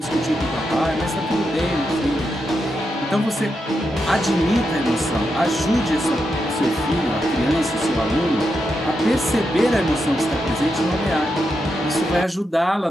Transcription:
Already playing: E3
0.10 E1 E2 B2 E3 G#3 B3 E4 G#4 E5, snare, crash
0.26 E1 G#4 E5, crash
0.39 A1 A2 E3 A3 C#4 E4 G4 E5, kick, crash
0.55 A1 B4 G5, crash
0.69 A1 A2 E3 A3 C#4 E4 B4 G5, snare, crash
0.85 B4 G5, kick, crash
0.99 A1 A2 E3 A3 C#4 E4 C#5 A5, kick, crash
1.14 A1 C#5 A5, crash
1.29 A1 A2 E3 A3 C#4 E4 C#5 A5, snare, crash
1.45 A1 E5, crash
1.58 C2 C3 E3 G3 C4 E4, kick, crash
1.75 crash
1.88 C2 C3 E3 G3 C4 E4, snare, crash
2.04 C2, kick, crash
2.18 C2 C3 E3 G3 C4 E4, kick, crash
2.34 C2, crash
2.47 C2 C3 E3 G3 C4 E4, snare, crash
2.63 C2 G5, crash
2.77 C#3 G#3 C#4 E4
3.07 C#3 G#3 C#4 E4
3.23 E5
3.37 C#3 G#3 C#4 E4 D5
3.53 E5
3.66 C#3 G#3 C#4 E4 C#5, snare
3.81 E4 E5, floor tom
3.96 E1 E2 B2 E3 G#3 B3 E4 E5, kick, crash
4.11 E1 F#4 F#5
4.26 E1 E2 B2 E3 G#3 B3 E4, snare, crash
4.41 E1, kick
4.56 E1 E2 B2 E3 G#3 B3 E4 F#4 F#5, kick, crash
4.71 B1
4.77 G#4 G#5
4.85 E1 E2 B2 E3 G#3 B3 E4, snare, crash
4.99 B1 F#4 F#5, kick
5.14 E1 E2 B2 E3 G#3 B3 E4 G#4 G#5, kick, crash
5.29 E1 F#4 F#5
5.44 E1 E2 B2 E3 G#3 B3 E4 E5, snare, crash
5.59 E1, kick
5.73 E1 E2 B2 E3 G#3 B3 E4 E5, kick, crash
5.88 B1
6.02 E1 E2 B2 E3 G#3 B3 E4 G#4 G#5, snare, crash
6.17 B1 G4 G5, kick
6.31 G1 G2 D3 G3 B3 D4, kick, crash
6.47 G1 A4 A5
6.61 G1 G2 D3 G3 B3 D4 B4 B5, snare, crash
6.75 G1 A4 A5, kick
6.90 G1 G2 D3 G3 B3 D4 G4 G5, kick, crash
7.05 D2 F#4 F#5
7.20 G1 G2 D3 G3 B3 D4, snare, crash
7.34 D2 E4 E5, kick
7.50 A1 A2 E3 A3 C#4 E4 E5, kick, crash
7.65 A1
7.78 A1 A2 E3 A3 C#4 E4 C#5, snare, crash
7.95 A1, kick
8.07 A1 A2 E3 A3 C#4 E4 E5, kick, crash
8.24 E2 F#4 F#5
8.39 A1 A2 E3 A3 C#4 E4 C#5, snare, crash
8.53 D#2 E4 E5, kick
8.68 E1 E2 B2 E3 G#3 B3 E4 E5, kick, crash
8.82 E1 F#4 F#5
8.98 E1 E2 B2 E3 G#3 B3 E4, snare, crash
9.14 E1, kick
9.27 E1 E2 B2 E3 G#3 B3 E4 F#4 F#5, kick, crash
9.43 B1
9.49 G#4 G#5
9.57 E1 E2 B2 E3 G#3 B3 E4, snare, crash
9.71 B1 F#4 F#5, kick
9.86 E1 E2 B2 E3 G#3 B3 E4 G#4 G#5, kick, crash
10.03 E1
10.16 E1 E2 B2 E3 G#3 B3 E4 E5, snare, crash
10.32 E1, kick
10.46 E1 E2 B2 E3 G#3 B3 E4 E5, kick, crash
10.62 B1
10.75 E1 E2 B2 E3 G#3 B3 E4 G#4 G#5, snare, crash
10.91 G#1 G4 G5, kick
11.06 G1 G2 D3 G3 B3 D4, kick, crash
11.21 G1 A4 A5
11.35 G1 G2 D3 G3 B3 D4 B4 B5, snare, crash
11.50 G1 A4 A5, kick
11.64 G1 G2 D3 G3 B3 D4 G4 G5, kick, crash
11.79 D2 F#4 F#5
11.94 G1 G2 D3 G3 B3 D4, snare, crash
12.10 D2 G4 G5, kick

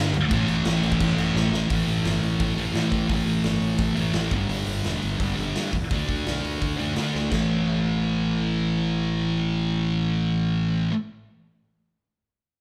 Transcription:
Already playing: G2 D3 G3
0.13 D2, crash
0.28 A1 A2 E3, kick, crash
0.34 A3
0.48 A1, crash
0.65 A1, snare, crash
0.75 snare
0.83 A1, crash
0.92 kick
1.00 A1, kick, crash
1.18 A1, snare, crash
1.34 A1, snare
1.51 A1, snare
1.68 A1 A2 E3, kick, open hi-hat
1.73 A3
1.87 A1, open hi-hat
2.04 G1, snare, open hi-hat
2.15 snare
2.22 A1, open hi-hat
2.40 A1, kick, open hi-hat
2.56 A1 E3 A3, open hi-hat
2.61 A2
2.73 A2 E3, snare, open hi-hat
2.78 A3
2.92 A1, kick, open hi-hat
3.08 A1 A2 E3, kick, open hi-hat
3.14 A3
3.26 A1, open hi-hat
3.44 G1, snare, open hi-hat
3.54 snare
3.61 A1, open hi-hat
3.78 A1, kick, open hi-hat
3.96 A1 E3 A3, open hi-hat
4.01 A2
4.13 A1 A2 E3, snare, open hi-hat
4.19 A3
4.31 G1 G2 D3, kick, open hi-hat
4.37 G3
4.49 G1, open hi-hat
4.67 G1, open hi-hat
4.84 E1, snare, open hi-hat
4.94 snare
5.02 G1, open hi-hat
5.18 G1 G2 D3, kick, open hi-hat
5.23 G3
5.35 G1 D3 G3, open hi-hat
5.41 G2
5.55 G2, snare, open hi-hat
5.73 E2, kick, open hi-hat
5.90 D2 D3 A3, kick, open hi-hat
5.94 D4
6.09 D2, kick, open hi-hat
6.26 B1, snare, open hi-hat
6.36 snare
6.44 D2, open hi-hat
6.61 D2, kick, open hi-hat
6.77 D2 A3 D4, open hi-hat
6.82 D3
6.94 D3 A3, snare, open hi-hat
7.00 D4
7.15 D2, snare
7.30 A1 A2 E3 A3, kick, snare, china

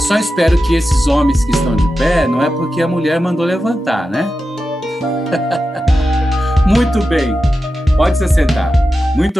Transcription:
Already playing: A#2 A#3 D4 G#4 B4 B5
0.05 closed hi-hat
0.23 closed hi-hat
0.48 A#1, kick, closed hi-hat
0.57 closed hi-hat
0.66 B5, closed hi-hat
0.79 closed hi-hat
0.91 A#1, kick, closed hi-hat
1.10 closed hi-hat
1.35 E1, kick
1.53 E3 B3 F#4 G#4 C#5, snare, closed hi-hat
1.78 E1, kick, closed hi-hat
1.96 C6, open hi-hat
2.22 B2
2.39 C3 C4 D#4 A#4 D5 A#5
4.14 D#5 C6
4.39 C5
4.57 A4 D5
4.82 A#4
5.00 C3 C4 D#4 G4 A#4 D5 F5
5.26 D#4
5.87 C2 C3 C4 D#4 A#4 D#5 G5, kick, closed hi-hat, crash
6.13 closed hi-hat
6.32 D#6, closed hi-hat
6.57 C2, kick, closed hi-hat
6.75 F5, snare, closed hi-hat
7.01 closed hi-hat
7.19 closed hi-hat
7.44 C3, kick, closed hi-hat
7.53 closed hi-hat
7.62 D#5, closed hi-hat
7.74 closed hi-hat
7.87 C2, kick, closed hi-hat
8.05 closed hi-hat
8.30 C2, kick
8.49 F5, snare, closed hi-hat
8.74 C2, kick, closed hi-hat
8.92 G5, open hi-hat

